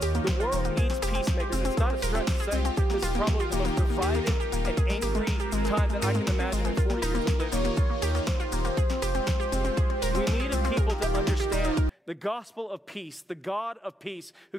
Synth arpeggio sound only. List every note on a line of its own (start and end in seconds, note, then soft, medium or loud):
0.02 0.10 G4 medium
0.15 0.23 A#3 medium
0.27 0.35 A#3 medium
0.40 0.48 F4 loud
0.52 0.60 A#3 medium
0.65 0.73 A#3 medium
0.77 0.85 G#4 loud
0.90 0.98 C4 medium
1.02 1.10 G4 medium
1.15 1.23 C4 medium
1.27 1.35 C4 medium
1.40 1.48 G4 loud
1.52 1.60 C4 medium
1.65 1.73 C4 medium
1.77 1.85 G#4 medium
1.90 1.98 C4 medium
2.02 2.10 A#4 loud
2.15 2.23 C4 medium
2.27 2.35 C4 medium
2.40 2.48 G#4 loud
2.52 2.60 C4 medium
2.65 2.73 C4 medium
2.77 2.85 G4 loud
2.90 2.98 A#3 medium
3.02 3.10 F4 medium
3.15 3.23 A#3 medium
3.27 3.35 A#3 medium
3.40 3.48 F4 loud
3.52 3.60 A#3 medium
3.65 3.73 A#3 medium
3.77 3.85 G4 medium
3.90 3.98 A#3 medium
4.02 4.10 G4 loud
4.15 4.23 A#3 medium
4.27 4.35 A#3 medium
4.40 4.48 G4 loud
4.52 4.60 A#3 medium
4.65 4.73 A#3 medium
4.77 4.85 G#4 loud
4.90 4.98 G#3 medium
5.02 5.10 G4 medium
5.15 5.23 G#3 medium
5.27 5.35 G#3 medium
5.40 5.48 G4 loud
5.52 5.60 G#3 medium
5.65 5.73 G#3 medium
5.77 5.85 G#4 medium
5.90 5.98 G#3 medium
6.02 6.10 F4 loud
6.15 6.23 G#3 medium
6.27 6.35 G#3 medium
6.40 6.48 C4 loud
6.52 6.60 G#3 medium
6.65 6.73 G#3 medium
6.77 6.85 F4 loud
6.90 6.98 A#3 medium
7.02 7.10 D#4 medium
7.15 7.23 A#3 medium
7.27 7.35 A#3 medium
7.40 7.48 D#4 loud
7.52 7.60 A#3 medium
7.65 7.73 A#3 medium
7.77 7.85 F4 medium
7.90 7.98 A#3 medium
8.02 8.10 G4 medium
8.15 8.23 A#3 medium
8.27 8.35 A#3 medium
8.40 8.48 F4 loud
8.52 8.60 A#3 medium
8.65 8.73 A#3 medium
8.77 8.85 G#4 loud
8.90 8.98 C4 medium
9.02 9.10 G4 medium
9.15 9.23 C4 medium
9.27 9.35 C4 medium
9.40 9.48 G4 loud
9.52 9.60 C4 medium
9.65 9.72 C4 medium
9.77 9.85 G#4 medium
9.90 9.98 C4 medium
10.02 10.10 A#4 loud
10.15 10.23 C4 medium
10.27 10.35 C4 medium
10.40 10.48 G#4 loud
10.52 10.60 C4 medium
10.65 10.73 C4 medium
10.77 10.85 A#4 loud
10.90 10.98 D#4 medium
11.02 11.10 G4 medium
11.15 11.23 D#4 medium
11.27 11.35 D#4 medium
11.40 11.48 G4 loud
11.52 11.60 D#4 medium
11.65 11.73 D#4 medium
11.77 11.85 A#4 medium